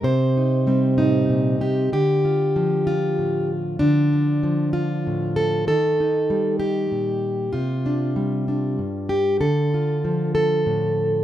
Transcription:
steel-string acoustic guitar
0.03 C3 C5
0.37 D#4
0.67 G3 C4
0.98 A2 D#4
1.29 A#2
1.61 C3 G4
1.93 D3 G4
2.25 F4
2.56 F3
2.87 F4
3.18 A2
3.79 D3 D4
4.13 F3
4.43 F3
4.73 F4
5.07 A2
5.36 A4
5.67 D#3 A4
6.00 D#4
6.30 G3
6.60 G4
6.92 A#2
7.53 C3 F4
7.86 D4
8.16 G3
8.48 D4
8.79 G2
9.09 G4
9.41 D3 A4
9.74 F4
10.04 F3
10.35 A4
10.66 A2

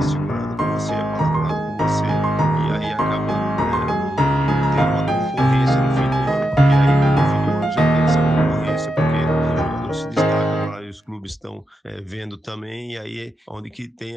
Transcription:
grand piano
Already playing: D#5
0.00 G1 G2
0.29 A#1 A#2
0.59 G#1 G#2 C6
0.89 D#3 G#3 G#4 G#5
1.19 D#1 D#2 A#5
1.34 C6
1.49 D#3 G#3 G#4 G#5
1.79 G#1 G#2 A#5
2.09 D#3 G#3 G#4 G#5
2.24 C6
2.39 D#1 D#2 A#5
2.69 D#3 G#3 G#4
2.84 G#5
2.99 G#1 G#2 C6
3.29 F#3 G#3 G#4 G#5
3.58 D#1 D#2 A#5
3.73 C6
3.88 F#3 G#3 G#4 G#5
4.18 C#2 C#3 A#5
4.48 F3 G#3 G#4 G#5
4.63 A#5
4.78 G#1 G#2 F5
5.08 F3 G#3 G#4 G5
5.37 C2 C3 G#5
5.67 D#3 G#3 G#4 F5
5.96 C2 C3 G5
6.12 G#5
6.27 D#3 G#3 G#4 D#5
6.57 C#2 C#3 F5
6.72 G#5
6.87 F3 G#3 G#4 F5
7.02 G5
7.17 G#1 G#2 G#5
7.47 F3 G#3 G#4
7.62 F5
7.77 D#1 D#2 D#5
8.07 D#3 C4 G#4 F5
8.37 G#1 G#2
8.67 D#3 C4 G#4 D#5
8.97 D#1 D#2 C#5
9.27 D#3 C#4 A#4 D#5
9.57 A#1 A#2 G5
9.89 D#3 C#4 A#4
10.17 G#2 D#3 C4 D#4 G#4 C5 C6

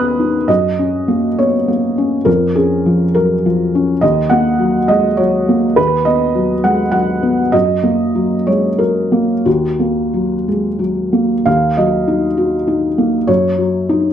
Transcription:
felt piano
Already playing: D#2 B3 C#4 D#4 A#4 B4 B5 D#6 F#6
0.20 D#4
0.48 F#2 D#5
0.79 C#4
1.08 A#3
1.39 B3 C#5
1.68 A#3
1.98 C#4
2.25 F2 A#4
2.55 C#4 G#4
2.86 F3
3.14 F#3 A#4
3.46 F3
3.75 C#4
4.01 D#2 D#5
4.30 A#3 F#5
4.59 F#3
4.88 G#3 D#5
5.17 F#3 C#5
5.49 A#3
5.76 D#2 B4
6.05 B3 D#5
6.35 F#3
6.64 G#3 F#5
6.92 F#3 F#5
7.23 B3
7.52 F#2 D#5
7.83 A#3
8.15 F#3
8.47 G#3 C#5
8.78 F#3 A#4
9.12 A#3
9.45 D#2 F#4
9.80 A#3
10.14 F#3
10.48 G#3
10.79 F#3
11.13 A#3
11.46 D#2 F5
11.77 F#3 D#5
12.08 D#4
12.37 F#4
12.67 D#4
12.98 A#3
13.27 F#2 C#5
13.58 F#3
13.89 D#4

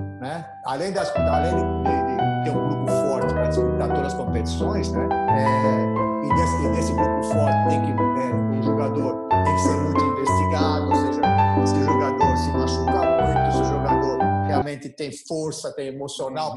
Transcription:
grand piano
Already playing: G5
0.98 D5
1.15 E2 E5
1.33 F#5
1.52 G3 E4 B4
1.86 G3 E4 B4 G5
2.19 B2 F#5
2.54 G3 E4 B4
2.87 G3 E4 B4 E5
3.21 D#2 B4
3.36 D#5
3.56 F#3 F#4 B4
3.90 F#3 F#4 B4 F#5
4.27 E2
4.60 G3 E4 B4
4.95 G3 E4 B4
5.11 G5
5.28 A2 A5
5.46 B5
5.63 A3 E4 C5
5.96 A3 E4 C5 C6
6.30 E2 B5
6.64 A3 E4 C5
6.98 A3 E4 C5 A5
7.31 G#2 E5
7.47 G#5
7.65 B3 E4 B4
7.98 B3 E4 B4 B5
8.31 A2
8.65 C4 E4 A4
8.98 C4 E4 A4
9.31 F#2 A5
9.46 B5
9.65 C4 D4 A4
9.95 C4 D4 A4 C6
10.27 F#2 B5
10.60 C4 D4 A4
10.91 C4 D4 A4 A5
11.23 G2 G5
11.38 A5
11.57 B3 D4 G4
11.88 B3 D4 G4 B5
12.21 E2 A5
12.54 C4 E4 G4
12.87 C4 E4 G4 G5
13.02 E5
13.19 C2 F#5
13.36 G5
13.54 C4 E4 G4
13.89 C4 E4 G4 A5
14.20 G2 G5
14.53 C4 E4 G4 F#5

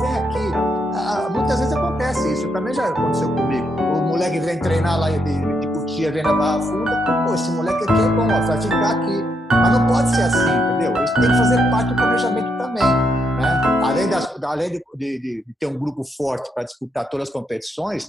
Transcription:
grand piano
Already playing: D1 D2
0.06 A5
0.16 G5
0.24 A5
0.34 B4 B5
0.53 F#3 A3 D4 A4 F#5 A5
1.16 G4 G5
1.35 D1 D2 A4 F#5 A5
1.76 D5 D6
2.15 F#3 A3 D4 C5 C6
2.76 B4 B5
2.95 E1 E2 A4 A5
3.37 G4 G5
3.78 G3 C#4 F#4 F#5
4.61 F#1 F#2
5.42 A3 D4
6.24 G#1 G#2 D5 B5 D6
6.86 F#5 F#6
7.06 E3 B3 E4 E5 B5 E6
7.68 D5 D6
7.88 A1 A2 E5 C6 E6
8.29 G5 G6
8.71 E3 C4 E4 A5 E6 A6
9.50 A#1 A#2 F#5 C#6 F#6
10.13 G5 G6
10.33 F#3 C#4 E4 F#6
10.40 G6
10.46 F#5 F#6
10.95 E5 E6
11.16 B1 B2 F#6
11.23 G6
11.29 F#5 F#6
11.57 G5 G6
11.98 F#3 D4 F#5 D6 F#6
12.81 C2 C3 E5 C6 E6
13.43 F#5 F#6
13.63 A3 C4 E4 E5 C6 E6

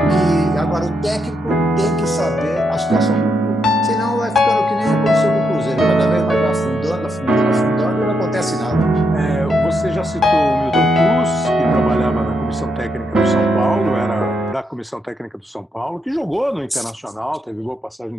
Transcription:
grand piano
Already playing: G#4 D5
0.00 E2 D3
0.06 G#3 F#4
1.47 E3 B3 G#4
1.84 G#4
2.03 B4
2.20 C#5
2.38 D5
2.56 E5
2.75 F#5
2.90 A2 G#3 B3
2.95 C#4
3.64 A5
4.36 C#5 G#5
4.83 D#3 A3 C#4
5.06 E5
5.77 F#2 E3 F#3 A4 D#5
5.82 A3
6.30 A4 C#5
7.27 B2 A3 C#4 D#4
8.02 G#4
8.38 F#4
8.71 E2 D#3
8.79 G#3 F#4
9.50 E5
10.22 D#5 G#5
10.73 E3 B3 G#4 F#5
10.96 E5
11.45 F#4 D#5
11.64 D#2 C#3
11.71 A3 F#4
13.15 G#2 F#3 C4 E4
13.86 F#4
14.21 G#4

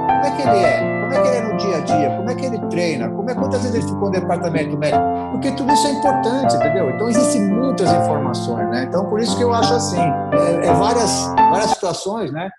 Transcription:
grand piano
Already playing: F2 C3 E3 A4 F5 A5
0.08 C3 G5
0.45 A#2 D5 F5
0.63 E5
0.80 F3
1.15 G3 D5
1.51 F3
1.88 A2 C5 F5
2.26 F3
2.62 A3
3.00 F3
3.37 G2
3.76 D3
4.14 F3
4.54 D3
4.92 F2 A4 F5
5.31 C3
5.69 A3 A5
6.05 C3 G5
6.43 A#2 D5 F5
6.61 E5
6.80 F3
7.15 D4 D5
7.51 F3
7.86 A2 C5 F5
8.22 F3
8.58 F4
8.93 F3
9.28 G2
9.62 D3 G5
9.97 B3 F5
10.32 D3 D5
10.67 F2 A4 F5
11.03 C3
11.38 A3 A5

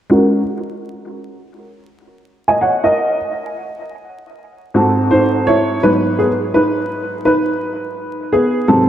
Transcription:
upright piano
0.10 G#3 C#4 F#4 A#4
2.48 D#5 G#5
2.61 C#5 F#5
2.84 A#4 D#5
4.74 G#2 C4 D#4 F#4 A4
5.11 D#4 C5
5.47 E4 C#5
5.83 G#2 F#3 B3 D#4 B4
6.19 B3 G#4
6.54 D#4 B4
7.25 D#4 B4
8.33 B3 G#4
8.68 G#2 C3 F#3 C4 A4

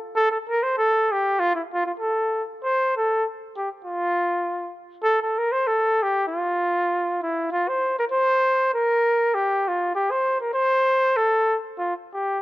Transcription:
flugelhorn
0.15 A4
0.31 A4
0.49 A#4
0.63 C5
0.78 A4
1.12 G4
1.40 F4
1.55 E4
1.73 F4
1.86 F4
2.00 A4
2.63 C5
2.97 A4
3.57 G4
3.85 F4
5.04 A4
5.22 A4
5.38 A#4
5.52 C5
5.67 A4
6.03 G4
6.28 F4
7.23 E4
7.52 F4
7.69 C5
7.99 A#4
8.12 C5
8.74 A#4
9.34 G4
9.68 F4
9.95 G4
10.11 C5
10.41 A#4
10.54 C5
11.17 A4
11.78 F4
12.14 G4

